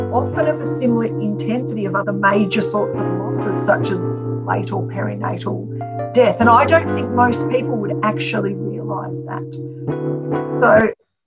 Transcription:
0.00 0.28 G2 medium
0.00 0.29 B3 medium
0.00 0.30 F4 medium
0.00 0.30 A4 medium
0.00 0.31 B4 loud
0.32 1.91 C3 medium
0.32 1.92 D4 medium
0.32 1.92 D#4 medium
0.32 1.93 F4 medium
0.36 0.42 A4 medium
0.43 1.97 A#4 loud
2.33 2.50 G4 medium
2.52 2.75 A#4 medium
2.77 3.18 C5 medium
2.94 3.33 B2 medium
2.94 3.34 C#4 medium
2.94 3.35 D#4 medium
2.94 3.35 F4 medium
2.98 3.36 G#4 loud
3.37 3.77 B2 medium
3.37 3.78 C#4 medium
3.37 3.78 D#4 medium
3.37 3.79 F4 medium
3.41 3.79 G#4 medium
3.80 5.39 A#2 loud
3.80 5.40 C4 medium
3.80 5.40 D4 medium
3.80 5.41 G4 medium
3.84 5.41 A4 loud
5.81 5.98 F5 medium
5.99 6.23 D5 medium
6.25 6.66 C5 medium
6.41 6.81 G2 medium
6.41 6.82 B3 medium
6.41 6.82 F4 medium
6.41 6.83 G#4 medium
6.45 6.83 B4 medium
6.84 7.24 G2 medium
6.84 7.25 B3 medium
6.84 7.25 F4 medium
6.84 7.26 G#4 medium
6.88 7.26 B4 loud
7.27 8.87 C3 medium
7.27 8.87 D4 medium
7.27 8.88 D#4 medium
7.27 8.88 F4 medium
7.32 8.89 A#4 medium
9.88 10.28 D3 medium
9.88 10.29 C4 medium
9.88 10.29 E4 medium
9.88 10.30 F#4 medium
9.92 10.30 B4 medium
10.31 10.72 D3 medium
10.31 10.72 C4 medium
10.31 10.73 E4 medium
10.31 10.74 F#4 medium
10.36 10.74 B4 medium
10.75 10.81 G2 medium
10.75 10.81 B3 medium
10.75 10.81 F4 medium

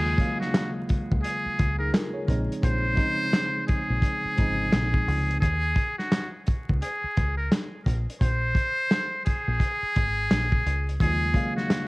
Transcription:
0.00 0.15 D#2 loud
0.00 0.15 D#2 medium
0.00 0.16 C#3 medium
0.00 0.17 F#3 medium
0.00 0.17 G#3 medium
0.00 0.17 A#3 medium
0.00 0.18 F4 medium
0.00 0.37 G#4 loud
0.17 1.46 D#2 medium
0.17 1.46 C#3 medium
0.17 1.46 F#3 medium
0.17 1.47 G#3 medium
0.17 1.47 A#3 medium
0.17 kick loud
0.17 closed hi-hat medium
0.21 1.24 F5 medium
0.40 0.72 F#4 medium
0.40 snare soft
0.54 snare loud
0.54 clap medium
0.54 closed hi-hat medium
0.89 kick loud
0.89 closed hi-hat medium
1.12 1.23 C#2 medium
1.12 kick medium
1.23 1.76 G#4 medium
1.23 closed hi-hat medium
1.46 muted fingered electric bass stroke soft
1.59 1.90 C#2 medium
1.59 kick loud
1.59 closed hi-hat medium
1.79 1.93 D#4 medium
1.79 1.92 G#4 medium
1.79 1.91 A#4 medium
1.93 2.14 F4 medium
1.93 2.13 A#4 medium
1.93 snare loud
1.93 clap medium
1.93 closed hi-hat medium
2.14 2.48 G#4 medium
2.14 2.47 C#5 medium
2.26 2.47 A#1 loud
2.26 2.91 C#3 medium
2.26 2.91 F3 medium
2.26 2.92 G#3 medium
2.26 2.92 C4 medium
2.26 kick medium
2.30 2.93 D#4 loud
2.30 closed hi-hat medium
2.52 closed hi-hat medium
2.63 2.94 A#1 loud
2.63 3.64 C5 loud
2.63 kick loud
2.63 closed hi-hat medium
2.93 4.23 C#3 medium
2.93 4.24 F3 medium
2.93 4.24 G#3 medium
2.93 4.25 C4 medium
2.97 4.25 D#4 medium
2.97 kick loud
2.97 closed hi-hat medium
3.33 snare loud
3.33 clap medium
3.33 closed hi-hat medium
3.67 5.38 G#4 medium
3.67 kick loud
3.67 closed hi-hat medium
3.90 4.01 A#1 medium
4.02 kick medium
4.02 closed hi-hat medium
4.25 muted fingered electric bass stroke soft
4.35 4.69 G#1 medium
4.35 4.44 C3 medium
4.35 5.33 F3 medium
4.35 5.33 G#3 medium
4.35 5.34 C4 medium
4.35 kick loud
4.35 closed hi-hat medium
4.40 5.36 C#3 medium
4.40 5.34 D#4 medium
4.72 5.03 A#1 loud
4.72 snare loud
4.72 clap medium
4.72 closed hi-hat medium
4.94 kick loud
5.08 5.38 C#2 medium
5.08 open hi-hat medium
5.31 closed hi-hat medium
5.40 5.73 D#2 loud
5.40 5.94 G#4 loud
5.40 kick loud
5.40 closed hi-hat medium
5.76 kick loud
5.76 closed hi-hat medium
5.98 6.30 F#4 medium
5.98 snare soft
6.12 snare loud
6.12 clap medium
6.12 closed hi-hat medium
6.47 kick loud
6.47 closed hi-hat medium
6.69 6.81 C#2 medium
6.69 kick loud
6.82 7.35 G#4 medium
6.82 closed hi-hat medium
7.04 muted fingered electric bass stroke soft
7.17 7.48 C#2 medium
7.17 kick loud
7.17 closed hi-hat medium
7.37 7.50 A#4 medium
7.52 snare loud
7.52 clap medium
7.52 closed hi-hat medium
7.86 8.05 A#1 loud
7.86 kick medium
7.86 closed hi-hat medium
8.10 closed hi-hat medium
8.21 8.52 A#1 loud
8.21 9.22 C5 loud
8.21 kick loud
8.21 closed hi-hat medium
8.55 kick loud
8.55 closed hi-hat medium
8.91 snare loud
8.91 clap medium
8.91 closed hi-hat medium
9.25 10.96 G#4 loud
9.25 kick medium
9.25 closed hi-hat medium
9.48 9.59 A#1 medium
9.60 kick medium
9.60 closed hi-hat medium
9.83 muted fingered electric bass stroke soft
9.96 10.27 G#1 medium
9.96 kick loud
9.96 closed hi-hat medium
10.31 10.62 A#1 medium
10.31 snare loud
10.31 clap medium
10.31 closed hi-hat medium
10.52 kick loud
10.66 10.96 C#2 medium
10.66 closed hi-hat medium
10.89 closed hi-hat medium
10.99 11.31 D#2 medium
10.99 11.31 D#2 loud
10.99 11.32 C#3 medium
10.99 11.32 F#3 medium
10.99 11.33 G#3 medium
10.99 11.33 A#3 medium
10.99 11.54 G#4 loud
10.99 kick loud
10.99 closed hi-hat medium
11.04 11.34 F4 medium
11.32 11.87 D#2 medium
11.32 11.87 C#3 medium
11.32 11.87 F#3 medium
11.32 11.87 G#3 medium
11.32 11.87 A#3 medium
11.32 kick loud
11.32 closed hi-hat medium
11.36 11.87 F5 medium
11.56 11.87 F#4 medium
11.56 snare soft
11.70 snare loud
11.70 clap medium
11.70 closed hi-hat medium

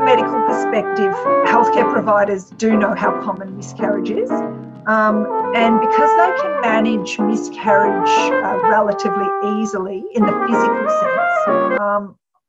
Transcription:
0.00 0.27 C2 medium
0.00 0.16 A4 medium
0.15 0.27 B3 medium
0.15 0.27 D4 soft
0.15 0.28 E4 soft
0.15 0.28 G4 medium
0.20 0.25 G4 medium
0.28 0.59 E2 medium
0.28 0.52 A4 medium
0.48 0.59 B3 medium
0.48 0.60 D4 medium
0.48 0.60 E4 medium
0.48 0.60 G4 medium
0.48 0.72 G4 medium
0.60 0.91 G2 medium
0.73 0.83 F#4 medium
0.81 1.15 G4 medium
0.93 1.24 E2 medium
1.14 1.27 B4 medium
1.24 1.56 B1 medium
1.24 1.72 A3 soft
1.24 1.73 C#4 soft
1.24 1.73 D4 soft
1.24 1.73 F4 medium
1.24 1.46 C#5 loud
1.45 1.89 A4 medium
1.57 1.88 D2 medium
1.76 1.88 G#3 medium
1.76 1.88 C4 medium
1.76 1.88 D4 medium
1.76 1.89 G4 medium
1.89 2.19 C2 medium
2.20 2.51 A#1 medium
2.51 2.83 A1 medium
2.70 2.82 B3 medium
2.70 2.83 C4 medium
2.70 2.83 E4 medium
2.70 2.84 G4 medium
2.84 3.15 G1 medium
3.03 3.15 B3 medium
3.03 3.15 C4 medium
3.03 3.15 E4 medium
3.03 3.16 G4 medium
3.15 3.47 E1 medium
3.48 3.78 F1 medium
3.79 4.10 G1 medium
3.79 4.27 A#3 medium
3.79 4.28 D4 soft
3.79 4.28 F4 soft
3.79 4.28 A4 medium
4.10 4.42 A#1 medium
4.29 4.42 A#3 medium
4.29 4.42 D#4 medium
4.29 4.43 E4 medium
4.29 4.43 G#4 medium
4.43 4.74 C2 medium
4.75 4.94 E2 medium
4.95 muted upright bass stroke soft
5.07 5.39 F2 medium
5.07 5.55 A3 soft
5.07 5.56 C4 soft
5.07 5.56 E4 soft
5.07 5.56 G4 soft
5.07 5.32 B4 medium
5.31 5.42 A4 medium
5.40 5.71 G2 medium
5.40 5.64 B4 medium
5.58 5.70 A3 medium
5.58 5.71 C4 medium
5.58 5.71 E4 medium
5.58 5.71 G4 medium
5.63 5.92 A4 medium
5.71 6.03 A2 medium
5.93 6.27 A4 medium
6.04 6.35 F2 medium
6.25 6.41 C5 medium
6.36 6.67 G2 medium
6.36 6.60 D5 medium
6.59 7.02 B4 medium
6.67 6.99 F2 medium
6.67 6.85 B3 medium
6.67 6.86 D4 medium
6.67 6.86 F4 soft
6.67 6.86 G#4 medium
7.01 7.31 E2 medium
7.18 7.30 B3 medium
7.18 7.30 D4 medium
7.18 7.31 F4 soft
7.18 7.31 G#4 medium
7.32 7.63 D2 medium
7.65 7.76 C2 medium
7.65 7.87 A4 medium
7.76 7.85 B1 soft
7.83 7.95 G1 medium
7.83 7.94 B3 medium
7.83 7.95 D4 medium
7.83 7.95 E4 medium
7.83 7.95 G4 medium
7.83 8.01 G4 medium
7.96 8.27 G#1 medium
8.00 8.21 A4 medium
8.16 8.27 B3 medium
8.16 8.27 D4 medium
8.16 8.28 E4 medium
8.16 8.28 A4 medium
8.16 8.30 B4 medium
8.27 8.59 G1 medium
8.27 8.39 C5 medium
8.48 8.59 B4 medium
8.60 8.78 B1 medium
8.60 8.71 A4 medium
8.80 9.85 G4 medium
8.80 muted upright bass stroke soft
10.20 10.51 G#2 medium
10.20 10.38 G#3 medium
10.20 10.38 A#3 soft
10.20 10.38 C4 soft
10.20 10.38 D#4 soft
10.20 10.39 G4 medium
10.20 10.39 G#4 medium
10.40 10.46 G4 medium
10.51 10.82 G2 medium
10.51 10.69 G#3 medium
10.51 10.69 A#3 medium
10.51 10.69 C4 medium
10.51 10.70 D#4 medium
10.51 10.70 G4 medium
10.51 10.75 A#4 medium
10.73 10.88 C5 medium
10.84 11.15 F2 medium
10.84 11.07 D#5 loud
11.05 11.20 C5 medium
11.15 11.46 D#2 medium
11.15 11.38 F5 medium
11.37 11.50 D#5 medium
11.46 11.78 C#2 medium
11.46 11.78 G3 medium
11.46 11.78 A#3 medium
11.46 11.78 C#4 medium
11.46 11.78 F4 medium
11.46 11.78 G4 medium
11.46 11.67 C#5 loud
11.70 11.78 C5 loud

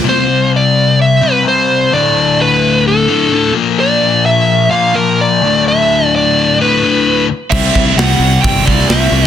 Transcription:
0.04 1.20 C3 loud
0.04 1.21 G3 medium
0.04 1.20 C4 loud
0.09 0.51 C5 medium
0.56 0.98 D5 loud
1.02 1.24 E5 loud
1.21 1.42 C3 medium
1.21 1.44 G3 medium
1.21 1.44 C4 loud
1.21 1.45 B4 medium
1.43 1.90 C3 loud
1.43 1.91 G3 loud
1.43 1.91 C4 medium
1.48 1.95 C5 loud
1.91 3.07 D2 medium
1.91 3.07 A2 loud
1.91 3.07 D3 loud
1.91 2.41 D5 loud
2.41 2.84 B4 loud
2.88 3.52 A4 medium
3.08 3.29 D2 medium
3.08 3.31 A2 medium
3.08 3.30 D3 loud
3.30 3.52 D2 medium
3.30 3.53 A2 medium
3.30 3.54 D3 loud
3.52 4.69 A#2 medium
3.52 4.70 F3 loud
3.52 4.70 A#3 loud
3.80 4.25 D5 loud
4.26 4.70 E5 loud
4.70 4.93 A#2 medium
4.70 4.93 F3 medium
4.70 4.92 A#3 medium
4.70 4.95 F5 loud
4.94 5.41 A#2 medium
4.94 5.40 F3 medium
4.94 5.40 A#3 loud
4.94 5.19 A#4 medium
5.21 5.63 D5 medium
5.41 6.57 D2 medium
5.41 6.58 A2 loud
5.41 6.58 D3 loud
5.68 6.15 E5 loud
6.16 6.57 D5 loud
6.59 6.80 D2 medium
6.59 6.81 A2 medium
6.59 6.81 D3 medium
6.59 7.26 B4 medium
6.82 7.29 D2 medium
6.82 7.28 A2 medium
6.82 7.27 D3 medium
7.50 7.68 C2 loud
7.50 8.41 C3 medium
7.50 8.67 C3 medium
7.50 8.42 G3 loud
7.50 8.66 G3 medium
7.50 8.43 C4 medium
7.50 8.43 E4 medium
7.50 8.43 G4 loud
7.50 8.44 C5 loud
7.50 7.94 E5 loud
7.50 kick loud
7.50 crash loud
7.55 8.65 C4 loud
7.75 7.92 C2 medium
7.75 kick medium
7.96 8.14 C2 medium
7.96 8.42 F#5 loud
7.96 snare loud
7.96 open hi-hat medium
8.19 8.37 C2 loud
8.42 8.61 G1 loud
8.42 9.26 C3 medium
8.42 9.26 G3 medium
8.42 9.26 C4 medium
8.42 9.26 E4 medium
8.42 9.26 G4 medium
8.42 9.26 C5 medium
8.42 8.67 G5 medium
8.42 kick loud
8.42 open hi-hat medium
8.65 8.84 C2 medium
8.65 8.89 C3 medium
8.65 8.90 G3 medium
8.65 8.89 C4 medium
8.65 8.89 D5 loud
8.65 kick medium
8.79 snare soft
8.89 9.07 C2 medium
8.89 9.26 C3 medium
8.89 9.26 G3 medium
8.89 9.26 C4 medium
8.89 9.26 E5 loud
8.89 snare loud
8.89 open hi-hat medium
9.12 9.26 C2 medium

